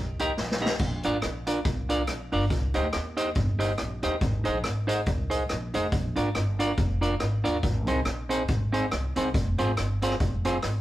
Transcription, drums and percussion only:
0.19 closed hi-hat
0.37 snare
0.52 snare
0.66 snare
0.79 kick, splash
1.03 closed hi-hat
1.22 cross-stick, closed hi-hat
1.47 closed hi-hat
1.65 kick, closed hi-hat
1.89 closed hi-hat
2.07 cross-stick, closed hi-hat
2.32 open hi-hat
2.50 kick, closed hi-hat
2.74 closed hi-hat
2.93 cross-stick, closed hi-hat
3.17 closed hi-hat
3.35 kick, closed hi-hat
3.60 closed hi-hat
3.78 cross-stick, closed hi-hat
4.03 closed hi-hat
4.21 kick, closed hi-hat
4.45 closed hi-hat
4.63 cross-stick, closed hi-hat
4.89 closed hi-hat
5.06 kick, closed hi-hat
5.31 closed hi-hat
5.49 cross-stick, closed hi-hat
5.74 closed hi-hat
5.92 kick, closed hi-hat
6.16 closed hi-hat
6.35 cross-stick, closed hi-hat
6.60 closed hi-hat
6.77 kick, closed hi-hat
7.03 closed hi-hat
7.20 cross-stick, closed hi-hat
7.45 closed hi-hat
7.63 kick, closed hi-hat
7.87 closed hi-hat
8.05 cross-stick, closed hi-hat
8.30 closed hi-hat
8.48 kick, closed hi-hat
8.74 closed hi-hat
8.91 cross-stick, closed hi-hat
9.16 closed hi-hat
9.34 kick, closed hi-hat
9.58 closed hi-hat
9.77 cross-stick, closed hi-hat
10.02 closed hi-hat
10.10 cross-stick
10.20 kick, closed hi-hat
10.45 closed hi-hat
10.62 cross-stick, closed hi-hat

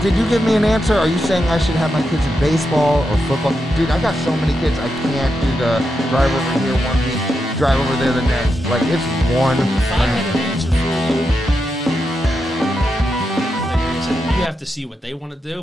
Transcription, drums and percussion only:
0.10 kick, open hi-hat
0.29 open hi-hat
0.48 snare, open hi-hat
0.68 kick, open hi-hat
0.87 kick, open hi-hat
1.07 open hi-hat
1.16 snare
1.24 snare, open hi-hat
1.43 kick, open hi-hat
1.62 kick, open hi-hat
1.81 open hi-hat
1.99 snare, open hi-hat
2.18 kick, open hi-hat
2.38 kick, open hi-hat
2.58 open hi-hat
2.76 snare, open hi-hat
2.95 kick, open hi-hat
3.13 kick, open hi-hat
3.33 open hi-hat
3.50 snare, open hi-hat
3.71 kick, open hi-hat
3.90 kick, open hi-hat
4.09 open hi-hat
4.28 snare, open hi-hat
4.47 kick, open hi-hat
4.66 kick, open hi-hat
4.86 open hi-hat
5.04 snare, open hi-hat
5.24 kick, open hi-hat
5.42 kick, snare
5.80 snare
5.99 snare
6.19 kick, crash
6.39 open hi-hat
6.55 snare, open hi-hat
6.75 kick, open hi-hat
6.94 kick, open hi-hat
7.12 open hi-hat
7.29 snare, open hi-hat
7.48 open hi-hat
7.68 kick, open hi-hat
7.87 open hi-hat
8.05 snare
8.26 kick, open hi-hat
8.44 kick, open hi-hat
8.63 open hi-hat
8.81 snare, open hi-hat
9.03 open hi-hat
9.21 kick, open hi-hat
9.41 open hi-hat
9.59 snare, open hi-hat
9.78 kick, open hi-hat
9.97 kick, open hi-hat
10.17 open hi-hat
10.35 snare, open hi-hat
10.53 open hi-hat
10.71 kick, open hi-hat
10.91 open hi-hat
11.10 snare, open hi-hat
11.29 kick, open hi-hat
11.48 kick, open hi-hat
11.68 open hi-hat
11.86 snare, open hi-hat
12.08 open hi-hat
12.24 kick, crash
12.44 open hi-hat
12.62 snare, open hi-hat
12.81 kick, open hi-hat
12.99 kick, open hi-hat
13.18 open hi-hat
13.37 snare, open hi-hat
13.58 open hi-hat
13.75 kick, open hi-hat
13.93 open hi-hat
14.10 snare, open hi-hat
14.30 kick, open hi-hat

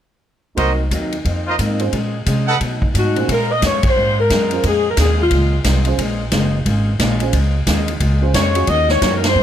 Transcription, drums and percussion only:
0.57 kick, ride
0.91 kick, hi-hat pedal, ride
1.12 ride
1.25 kick, ride
1.59 kick, hi-hat pedal, ride
1.79 ride
1.93 kick, ride
2.26 kick, hi-hat pedal, ride
2.61 kick, ride
2.82 kick
2.95 kick, hi-hat pedal, ride
3.16 ride
3.28 kick, ride
3.62 kick, snare, hi-hat pedal, ride
3.83 kick, ride
4.30 kick, snare, hi-hat pedal, ride
4.51 ride
4.63 kick, ride
4.97 kick, snare, hi-hat pedal, ride
5.31 kick, ride
5.64 kick, snare, hi-hat pedal, ride
5.85 ride
5.98 kick, ride
6.32 kick, snare, hi-hat pedal, ride
6.66 kick, ride
6.99 kick, snare, hi-hat pedal, ride
7.20 ride
7.33 kick, ride
7.67 kick, snare, hi-hat pedal, ride
7.88 ride
8.00 kick, ride
8.34 kick, snare, hi-hat pedal, ride
8.55 ride
8.67 kick, ride
8.89 snare
9.02 kick, snare, hi-hat pedal, ride
9.24 snare, ride

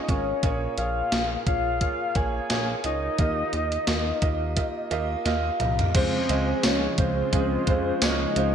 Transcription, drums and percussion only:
0.09 kick, closed hi-hat
0.43 kick, closed hi-hat
0.78 closed hi-hat
1.12 snare, closed hi-hat
1.47 kick, closed hi-hat
1.81 kick, closed hi-hat
2.15 kick, closed hi-hat
2.50 snare, closed hi-hat
2.84 closed hi-hat
3.18 kick, closed hi-hat
3.53 closed hi-hat
3.72 closed hi-hat
3.87 snare, closed hi-hat
4.22 kick, closed hi-hat
4.57 kick, closed hi-hat
4.91 closed hi-hat
5.26 snare, closed hi-hat
5.60 closed hi-hat, mid tom
5.79 closed hi-hat, floor tom
5.95 kick, closed hi-hat, crash
6.29 closed hi-hat
6.63 snare, closed hi-hat, tambourine
6.98 kick, closed hi-hat
7.33 kick, closed hi-hat
7.67 kick, closed hi-hat
8.02 snare, closed hi-hat, tambourine
8.36 closed hi-hat

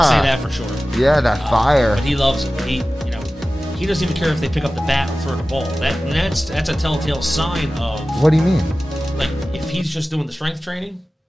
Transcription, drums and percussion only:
0.11 kick, closed hi-hat
0.32 closed hi-hat
0.43 kick
0.52 closed hi-hat
0.64 closed hi-hat
0.69 closed hi-hat
0.73 closed hi-hat
0.77 closed hi-hat
0.80 closed hi-hat
0.94 snare, closed hi-hat
1.14 kick, closed hi-hat
1.35 closed hi-hat
1.47 closed hi-hat
1.56 closed hi-hat
1.60 closed hi-hat
1.63 closed hi-hat
1.77 closed hi-hat
1.97 closed hi-hat
2.09 kick
2.18 closed hi-hat
2.29 closed hi-hat
2.34 closed hi-hat
2.39 closed hi-hat
2.43 closed hi-hat
2.46 closed hi-hat
2.59 snare, closed hi-hat
2.80 kick, closed hi-hat
3.01 kick, closed hi-hat
3.12 closed hi-hat
3.21 kick, closed hi-hat
3.25 closed hi-hat
3.28 closed hi-hat
3.42 kick, closed hi-hat
3.63 closed hi-hat
3.74 kick
3.83 closed hi-hat
3.95 closed hi-hat
3.99 closed hi-hat
4.04 closed hi-hat
4.08 closed hi-hat
4.11 closed hi-hat
4.25 snare, closed hi-hat
4.46 kick, closed hi-hat
4.66 closed hi-hat
4.78 closed hi-hat
4.87 closed hi-hat
4.91 closed hi-hat
4.94 closed hi-hat
5.08 closed hi-hat
5.28 closed hi-hat
5.40 kick
5.49 closed hi-hat
5.61 closed hi-hat
5.65 closed hi-hat
5.70 closed hi-hat
5.74 closed hi-hat
5.77 closed hi-hat
5.91 snare, closed hi-hat
6.11 kick, closed hi-hat
6.32 kick, closed hi-hat
6.43 closed hi-hat
6.52 kick, closed hi-hat
6.56 closed hi-hat
6.59 closed hi-hat
6.73 kick, closed hi-hat
6.94 closed hi-hat
7.05 kick
7.15 closed hi-hat
7.26 closed hi-hat
7.31 closed hi-hat
7.35 closed hi-hat
7.39 closed hi-hat
7.42 closed hi-hat
7.56 snare, closed hi-hat
7.77 kick, closed hi-hat
7.97 closed hi-hat
8.09 closed hi-hat
8.18 closed hi-hat
8.22 closed hi-hat
8.25 closed hi-hat
8.39 closed hi-hat
8.59 closed hi-hat
8.71 kick
8.80 closed hi-hat
8.91 closed hi-hat
8.96 closed hi-hat
9.01 closed hi-hat
9.05 closed hi-hat
9.08 closed hi-hat
9.21 snare, closed hi-hat, high tom
9.33 high tom
9.42 kick, closed hi-hat, high tom
9.54 mid tom
9.63 closed hi-hat, mid tom
9.74 closed hi-hat

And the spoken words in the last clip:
can say that for sure. yeah, that fire. Uh, But he loves it. He you know he doesn't even care if they pick up the bat or throw the ball. That that's that's a telltale sign of what do you mean? like if he's just doing the strength training.